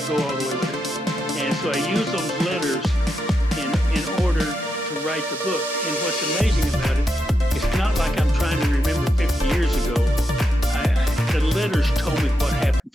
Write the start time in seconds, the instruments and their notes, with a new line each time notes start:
Already playing: string section C3 A3 D4 F4, supersaw synth C5 E5, riser
0.07 closed hi-hat
0.18 synth arpeggio sound F4, snare, closed hi-hat
0.29 synth arpeggio sound C4, supersaw synth C5 E5, closed hi-hat
0.40 synth arpeggio sound D4, open hi-hat
0.51 supersaw synth F4 D5, synth arpeggio sound D5, closed hi-hat
0.62 synth arpeggio sound G4, snare, closed hi-hat
0.73 synth arpeggio sound D4, supersaw synth A4 C5, closed hi-hat
0.85 synth arpeggio sound D4, open hi-hat
0.96 synth arpeggio sound D4, closed hi-hat
1.07 synth arpeggio sound D4, supersaw synth A4 C5, snare, closed hi-hat
1.18 synth arpeggio sound D4, closed hi-hat
1.29 synth arpeggio sound D4, open hi-hat
1.40 supersaw synth A4 C5, synth arpeggio sound D5, closed hi-hat
1.51 synth arpeggio sound G4, snare, closed hi-hat
1.62 synth arpeggio sound D4, closed hi-hat
1.73 supersaw synth F4 D5, synth arpeggio sound D5, open hi-hat
1.85 closed hi-hat
1.96 synth arpeggio sound F4, snare, closed hi-hat
2.07 synth arpeggio sound C4, supersaw synth F4 D5, closed hi-hat
2.18 synth arpeggio sound D4, open hi-hat
2.29 supersaw synth A4 C5, synth arpeggio sound D5, closed hi-hat
2.40 synth arpeggio sound G4, snare, closed hi-hat
2.51 synth arpeggio sound D4, supersaw synth F4 A4, closed hi-hat
2.62 synth arpeggio sound D4, open hi-hat
2.74 synth arpeggio sound D4, closed hi-hat
2.85 string section A#2 F4, synth arpeggio sound D4, supersaw synth A#4 D5, kick, snare, closed hi-hat
2.96 synth arpeggio sound D4, closed hi-hat
3.07 synth arpeggio sound D4, snare, open hi-hat
3.18 supersaw synth A#4 D5, synth arpeggio sound D5, closed hi-hat
3.29 synth arpeggio sound G4, kick, snare, closed hi-hat
3.40 synth arpeggio sound D4, closed hi-hat
3.51 synth arpeggio sound D5, supersaw synth D5 F5, snare, open hi-hat
3.62 closed hi-hat
3.73 synth arpeggio sound D4, supersaw synth A#4 D5, kick, snare, closed hi-hat
3.85 synth arpeggio sound D4, closed hi-hat
3.96 synth arpeggio sound D4, snare, open hi-hat
4.07 supersaw synth A#4 D5, synth arpeggio sound D5, closed hi-hat
4.18 synth arpeggio sound G4, kick, snare, closed hi-hat
4.29 synth arpeggio sound D4, closed hi-hat
4.40 synth arpeggio sound D5, supersaw synth D5 F5, snare, open hi-hat
4.51 closed hi-hat
4.62 supersaw synth A#4 D5
4.96 supersaw synth A#4 D5
5.07 supersaw synth A#4 D5
5.40 supersaw synth A#4 D5
5.51 supersaw synth A#4 D5, reverse cymbal
5.74 supersaw synth A#4 D5
5.96 supersaw synth A#4 D5
6.18 supersaw synth A#4 D5
6.40 string section C3 F4, synth arpeggio sound D4, supersaw synth F4 D5, digital synth lead D5, kick, closed hi-hat, crash, impact, shaker
6.51 synth arpeggio sound D4, closed hi-hat, mid tom
6.62 analog synth bass D2, synth arpeggio sound D4, open hi-hat, shaker
6.73 supersaw synth F4 D5, synth arpeggio sound D5, digital synth lead D5, closed hi-hat, mid tom, shaker
6.85 synth arpeggio sound G4, kick, clap, closed hi-hat, shaker
6.96 synth arpeggio sound D4, closed hi-hat
7.07 analog synth bass D2, supersaw synth C5 E5, synth arpeggio sound D5, digital synth lead E5, open hi-hat, shaker
7.18 closed hi-hat, shaker
7.29 synth arpeggio sound F4, kick, closed hi-hat, shaker
7.40 synth arpeggio sound C4, supersaw synth C5 E5, digital synth lead E5, closed hi-hat
7.51 analog synth bass D2, synth arpeggio sound D4, open hi-hat, shaker
7.62 analog synth bass D1, supersaw synth F4 D5, digital synth lead D5, synth arpeggio sound D5, clap, closed hi-hat, shaker
7.74 synth arpeggio sound G4, kick, clap, closed hi-hat, shaker
7.85 synth arpeggio sound D4, supersaw synth A4 C5, digital synth lead C5, closed hi-hat
7.96 analog synth bass D1, synth arpeggio sound D4, open hi-hat, shaker
8.07 synth arpeggio sound D4, closed hi-hat, shaker
8.17 synth arpeggio sound D4, supersaw synth A4 C5, digital synth lead C5, kick, closed hi-hat, shaker
8.29 synth arpeggio sound D4, closed hi-hat, mid tom
8.40 analog synth bass D2, synth arpeggio sound D4, open hi-hat, shaker
8.51 supersaw synth A4 C5, digital synth lead C5, synth arpeggio sound D5, closed hi-hat, mid tom, shaker
8.62 synth arpeggio sound G4, kick, clap, closed hi-hat, shaker
8.74 synth arpeggio sound D4, closed hi-hat
8.84 analog synth bass D2, supersaw synth F4 D5, digital synth lead D5, synth arpeggio sound D5, open hi-hat, shaker
8.96 closed hi-hat, mid tom, shaker
9.07 synth arpeggio sound F4, kick, closed hi-hat, shaker
9.18 synth arpeggio sound C4, supersaw synth F4 D5, digital synth lead D5, closed hi-hat
9.29 analog synth bass D2, synth arpeggio sound D4, open hi-hat, shaker
9.40 analog synth bass D1, supersaw synth A4 C5, digital synth lead C5, synth arpeggio sound D5, closed hi-hat, shaker
9.51 synth arpeggio sound G4, kick, clap, closed hi-hat, shaker
9.62 synth arpeggio sound D4, supersaw synth F4 A4, digital synth lead A4, closed hi-hat
9.73 analog synth bass D1, synth arpeggio sound D4, open hi-hat, shaker
9.85 synth arpeggio sound D4, closed hi-hat, shaker
9.96 string section D3 A3 A#3, synth arpeggio sound D4, supersaw synth A#4 D5, digital synth lead D5, kick, closed hi-hat, shaker
10.07 synth arpeggio sound D4, closed hi-hat, mid tom
10.17 analog synth bass A#1, synth arpeggio sound D4, open hi-hat, shaker
10.29 supersaw synth A#4 D5, digital synth lead D5, synth arpeggio sound D5, closed hi-hat, mid tom, shaker
10.39 synth arpeggio sound G4, kick, clap, closed hi-hat, shaker
10.51 synth arpeggio sound D4, closed hi-hat
10.62 analog synth bass A#1, supersaw synth D5 F5, synth arpeggio sound D5, digital synth lead F5, open hi-hat, shaker
10.73 closed hi-hat, shaker
10.85 synth arpeggio sound F4, kick, closed hi-hat, shaker
10.96 synth arpeggio sound C4, supersaw synth C5 E5, digital synth lead E5, closed hi-hat
11.07 analog synth bass A#1, synth arpeggio sound D4, open hi-hat, shaker
11.18 analog synth bass A#2, supersaw synth A#4 D5, digital synth lead D5, synth arpeggio sound D5, clap, closed hi-hat, shaker
11.29 synth arpeggio sound G4, kick, clap, closed hi-hat, shaker
11.40 synth arpeggio sound D4, supersaw synth A4 C5, digital synth lead C5, closed hi-hat
11.51 analog synth bass A#2, synth arpeggio sound D4, open hi-hat, shaker
11.62 synth arpeggio sound D4, closed hi-hat, shaker
11.73 synth arpeggio sound D4, string section E4, supersaw synth A#4 D5, digital synth lead D5, kick, closed hi-hat, shaker
11.84 synth arpeggio sound D4, clap, closed hi-hat, mid tom, shaker
11.96 analog synth bass A#1, synth arpeggio sound D4, open hi-hat, shaker
12.06 supersaw synth A#4 D5, synth arpeggio sound D5, digital synth lead D5, closed hi-hat, mid tom, shaker
12.18 synth arpeggio sound G4, kick, clap, closed hi-hat, shaker
12.29 synth arpeggio sound D4, closed hi-hat
12.40 analog synth bass A#1, synth arpeggio sound D5, supersaw synth D5 F5, digital synth lead F5, open hi-hat, shaker
12.51 closed hi-hat, mid tom, shaker
12.62 synth arpeggio sound F4, kick, closed hi-hat, shaker
12.73 synth arpeggio sound C4, supersaw synth C5 E5, digital synth lead E5, closed hi-hat